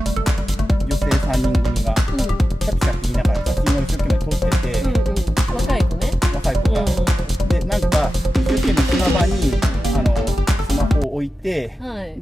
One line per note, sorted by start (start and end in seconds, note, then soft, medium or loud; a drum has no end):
0.06 0.12 F1 loud
0.06 0.11 G3 medium
0.06 open hi-hat loud
0.16 0.22 G1 medium
0.16 0.22 A4 medium
0.16 closed hi-hat medium
0.27 0.32 G3 medium
0.27 kick loud
0.27 clap loud
0.27 closed hi-hat medium
0.38 0.44 G1 medium
0.38 0.43 G3 medium
0.38 closed hi-hat medium
0.48 0.54 G1 medium
0.48 open hi-hat loud
0.54 closed hi-hat medium
0.59 0.65 G1 medium
0.59 0.64 A3 medium
0.59 closed hi-hat medium
0.70 0.78 G3 loud
0.70 kick loud
0.70 closed hi-hat medium
0.80 0.86 G1 medium
0.80 closed hi-hat soft
0.91 0.97 G1 loud
0.91 0.96 G3 medium
0.91 open hi-hat loud
1.02 1.08 G1 medium
1.02 1.07 G3 loud
1.02 closed hi-hat soft
1.12 1.18 G3 medium
1.12 kick loud
1.12 clap loud
1.12 closed hi-hat soft
1.23 1.29 G1 medium
1.23 1.28 G3 medium
1.23 closed hi-hat soft
1.33 1.39 G1 loud
1.33 1.37 G3 medium
1.33 open hi-hat loud
1.44 1.50 G1 medium
1.44 1.49 G3 medium
1.44 closed hi-hat medium
1.55 1.63 G3 loud
1.55 kick loud
1.55 closed hi-hat medium
1.65 1.71 A#1 medium
1.65 1.69 G3 loud
1.65 clap soft
1.65 closed hi-hat soft
1.76 1.82 G1 loud
1.76 open hi-hat loud
1.87 1.93 G1 medium
1.87 closed hi-hat soft
1.97 kick loud
1.97 clap loud
1.97 open hi-hat medium
2.08 2.14 D1 medium
2.08 2.16 G4 medium
2.08 closed hi-hat soft
2.19 2.25 D1 loud
2.19 2.22 G3 medium
2.19 open hi-hat loud
2.24 closed hi-hat medium
2.29 2.35 D1 medium
2.29 2.35 G4 medium
2.29 closed hi-hat medium
2.40 2.45 F3 medium
2.40 kick loud
2.40 closed hi-hat medium
2.50 2.56 F1 medium
2.50 closed hi-hat medium
2.61 2.67 F1 loud
2.61 2.66 F3 medium
2.61 open hi-hat loud
2.72 2.78 F1 medium
2.72 closed hi-hat soft
2.82 2.86 F4 loud
2.82 kick loud
2.82 clap loud
2.82 closed hi-hat soft
2.93 2.99 F1 medium
2.93 closed hi-hat medium
3.04 3.10 F1 loud
3.04 open hi-hat loud
3.14 3.20 F1 medium
3.14 3.20 G3 medium
3.14 closed hi-hat medium
3.25 3.30 F3 medium
3.25 kick loud
3.25 closed hi-hat medium
3.36 3.42 F1 medium
3.36 3.41 G3 loud
3.36 clap soft
3.36 closed hi-hat medium
3.46 3.52 C2 loud
3.46 3.52 F3 medium
3.46 open hi-hat loud
3.57 3.63 F1 loud
3.57 3.62 F3 medium
3.57 closed hi-hat soft
3.67 3.73 F3 medium
3.67 kick loud
3.67 clap loud
3.67 closed hi-hat medium
3.78 3.84 F1 medium
3.78 3.84 F3 medium
3.78 closed hi-hat medium
3.89 3.95 F1 loud
3.89 open hi-hat loud
3.94 closed hi-hat medium
3.99 4.05 F1 loud
3.99 4.05 G3 medium
3.99 closed hi-hat medium
4.10 4.18 F3 loud
4.10 kick loud
4.10 closed hi-hat medium
4.21 4.27 F1 medium
4.21 closed hi-hat medium
4.31 4.37 F1 loud
4.31 4.37 F3 medium
4.31 open hi-hat loud
4.42 4.48 F1 medium
4.42 4.47 F3 loud
4.42 closed hi-hat soft
4.53 kick loud
4.53 clap loud
4.63 4.69 F1 medium
4.63 4.69 F3 medium
4.63 closed hi-hat medium
4.74 4.80 F1 loud
4.74 4.77 F3 medium
4.74 open hi-hat loud
4.85 4.91 F1 medium
4.85 4.90 F3 medium
4.85 closed hi-hat medium
4.95 5.03 F3 loud
4.95 kick loud
4.95 closed hi-hat medium
5.06 5.12 A1 medium
5.06 5.09 F3 loud
5.06 closed hi-hat medium
5.16 5.22 A1 loud
5.16 open hi-hat loud
5.27 5.33 A1 medium
5.27 closed hi-hat soft
5.38 kick loud
5.38 clap loud
5.38 open hi-hat medium
5.48 5.54 F1 medium
5.48 5.56 F4 medium
5.48 closed hi-hat medium
5.48 zap medium
5.59 5.65 F1 loud
5.59 5.62 F3 medium
5.59 open hi-hat loud
5.64 closed hi-hat medium
5.70 5.76 F1 loud
5.70 5.75 F4 medium
5.70 closed hi-hat medium
5.80 5.86 F3 medium
5.80 kick loud
5.80 closed hi-hat medium
5.91 5.97 F1 medium
5.91 closed hi-hat medium
6.02 6.08 F1 loud
6.02 6.07 F3 medium
6.02 open hi-hat loud
6.12 6.18 F1 medium
6.12 closed hi-hat medium
6.23 6.26 F4 loud
6.23 kick loud
6.23 clap loud
6.23 closed hi-hat soft
6.33 6.39 F1 medium
6.33 closed hi-hat medium
6.44 6.50 F1 loud
6.44 open hi-hat loud
6.55 6.61 F1 medium
6.55 6.60 G3 medium
6.55 closed hi-hat medium
6.65 6.71 F3 medium
6.65 kick loud
6.65 closed hi-hat medium
6.76 6.82 F1 medium
6.76 6.81 G3 loud
6.76 clap soft
6.76 closed hi-hat medium
6.87 6.93 C2 loud
6.87 6.92 F3 medium
6.87 open hi-hat loud
6.97 7.03 F1 medium
6.97 7.03 F3 medium
6.97 closed hi-hat medium
7.08 7.13 F3 medium
7.08 kick loud
7.08 clap loud
7.08 closed hi-hat medium
7.19 7.25 F1 medium
7.19 7.24 F3 medium
7.19 closed hi-hat medium
7.29 7.35 F1 loud
7.29 open hi-hat loud
7.35 closed hi-hat medium
7.40 7.46 F1 loud
7.40 7.45 G3 medium
7.40 closed hi-hat medium
7.50 7.58 F3 loud
7.50 kick loud
7.50 closed hi-hat medium
7.61 7.67 F1 medium
7.61 closed hi-hat medium
7.72 7.78 F1 medium
7.72 7.77 F3 medium
7.72 open hi-hat loud
7.82 7.88 F1 medium
7.82 7.88 F3 loud
7.82 closed hi-hat medium
7.93 7.98 F3 medium
7.93 kick loud
7.93 clap loud
7.93 closed hi-hat soft
8.04 8.10 F1 medium
8.04 8.09 F3 medium
8.04 closed hi-hat medium
8.14 8.20 F1 loud
8.14 8.18 F3 medium
8.14 open hi-hat loud
8.25 8.31 F1 medium
8.25 8.30 F3 medium
8.25 closed hi-hat medium
8.36 8.44 F3 loud
8.36 kick loud
8.36 snare medium
8.36 closed hi-hat medium
8.36 reverse cymbal medium
8.46 8.52 A1 medium
8.46 8.49 F3 loud
8.46 snare medium
8.46 closed hi-hat medium
8.57 8.63 F1 loud
8.57 open hi-hat loud
8.64 8.74 F1 medium
8.64 snare medium
8.64 closed hi-hat medium
8.78 kick loud
8.78 snare medium
8.78 clap loud
8.78 open hi-hat medium
8.89 8.95 C2 medium
8.89 8.94 F3 loud
8.89 snare loud
8.89 closed hi-hat medium
8.99 9.05 C2 loud
8.99 9.05 G3 medium
8.99 open hi-hat loud
9.05 snare loud
9.05 closed hi-hat medium
9.10 9.16 C2 loud
9.10 9.15 E3 loud
9.10 closed hi-hat medium
9.21 9.24 G3 medium
9.21 9.27 G4 loud
9.21 kick loud
9.21 closed hi-hat medium
9.21 crash loud
9.21 impact medium
9.31 9.37 G1 medium
9.31 9.38 G3 medium
9.31 9.37 A#3 medium
9.31 closed hi-hat soft
9.42 9.48 G1 loud
9.42 9.48 G3 medium
9.42 open hi-hat loud
9.53 9.59 G1 medium
9.53 9.58 G3 medium
9.53 9.59 G4 loud
9.53 closed hi-hat soft
9.63 9.70 G3 medium
9.63 9.66 A3 medium
9.63 kick loud
9.63 clap loud
9.63 closed hi-hat medium
9.74 9.80 G1 medium
9.74 9.80 G3 medium
9.74 closed hi-hat soft
9.85 9.91 G1 loud
9.85 9.90 A#3 medium
9.85 9.91 G4 loud
9.85 open hi-hat loud
9.95 10.01 G1 medium
9.95 10.01 G3 medium
9.95 10.01 A3 medium
9.95 closed hi-hat soft
10.06 10.12 G3 medium
10.06 kick loud
10.06 closed hi-hat medium
10.16 10.22 G1 medium
10.16 10.22 A#3 medium
10.16 10.23 A4 medium
10.16 clap soft
10.16 closed hi-hat soft
10.27 10.33 F1 loud
10.27 10.33 G3 medium
10.27 open hi-hat loud
10.38 10.44 G1 medium
10.38 10.44 G4 medium
10.38 closed hi-hat soft
10.48 10.55 G3 medium
10.48 kick loud
10.48 clap loud
10.48 closed hi-hat medium
10.59 10.65 G1 medium
10.59 10.65 A4 medium
10.59 10.64 A4 medium
10.59 closed hi-hat soft
10.70 10.76 G1 loud
10.70 10.76 G3 medium
10.70 10.75 A#3 medium
10.70 open hi-hat loud
10.80 10.86 G1 loud
10.80 10.87 G3 medium
10.80 10.86 A3 medium
10.80 closed hi-hat soft
10.91 10.94 G3 medium
10.91 10.97 G4 medium
10.91 kick loud
10.91 closed hi-hat medium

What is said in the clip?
女性3人組がうんキャピキャピ言いながら写真を一生懸命撮ってて、うんうん。若い子ね。若い子が、うんでなんか一生懸命砂場に、うん。あのスマホを置いて、はい。